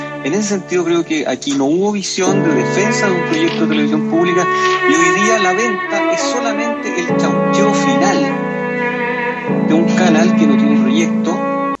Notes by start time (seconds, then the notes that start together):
Already playing: D2 D4 A4 D5 F#5
2.23 D2 A3 B3 D4
3.49 A3
4.13 F#4
5.88 E4
6.21 C#4
6.49 D4
6.80 B3
7.08 E2 G3 A3 C#4
8.29 B3
9.47 E2 G3 A3 C#4
11.27 C#4